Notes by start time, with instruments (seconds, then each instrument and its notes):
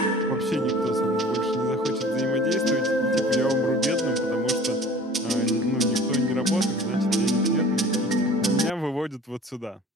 Already playing: ambient pad D4 A4
0.00 tine electric piano A3 C4 E4 B4, ambient pad A3, native american-style wooden flute A4, shaker
0.14 ambient pad E4
0.21 shaker
0.51 tine electric piano A3 C4 E4 C5, shaker
0.69 shaker
0.86 shaker
1.14 ambient pad C4
1.19 shaker
1.34 shaker
1.53 shaker
1.85 shaker
2.01 native american-style wooden flute C5, shaker
2.18 shaker
2.52 shaker
2.65 tine electric piano A3 C4 E4 C5, shaker
2.85 shaker
3.14 tine electric piano A3 C4 E4, shaker
3.18 tine electric piano A4
3.33 shaker
3.50 shaker
3.83 shaker
3.98 native american-style wooden flute B4, shaker
4.16 shaker
4.49 shaker
4.64 shaker
4.82 shaker
5.15 shaker
5.29 ambient pad G3, tine electric piano A3 D4 G4 B4, marimba B3, shaker
5.47 marimba E4, shaker
5.61 marimba B3, ambient pad D4
5.68 ambient pad A4
5.78 tine electric piano A3 D4 G4 B4, marimba A3, shaker
5.95 marimba A3, shaker
6.13 marimba B3, shaker
6.28 marimba B3
6.46 marimba G3, shaker
6.61 marimba A3, shaker
6.79 marimba A3, shaker
6.94 marimba G3
7.12 marimba E4, shaker
7.27 marimba B3, shaker
7.45 marimba E4, shaker
7.60 marimba B3
7.78 marimba A3, shaker
7.92 tine electric piano A3 D4 G4 B4, marimba A3, shaker
8.11 marimba B3, shaker
8.26 marimba B3
8.42 marimba G3, tine electric piano A3 D4 G4, shaker
8.46 tine electric piano B4
8.59 marimba A3, shaker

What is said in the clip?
вообще никто со мной больше не захочет взаимодействовать, и Мгм. типа я умру бедным, потому что э, ну, никто не работает, значит, денег нет, и, и типа меня выводят вот сюда.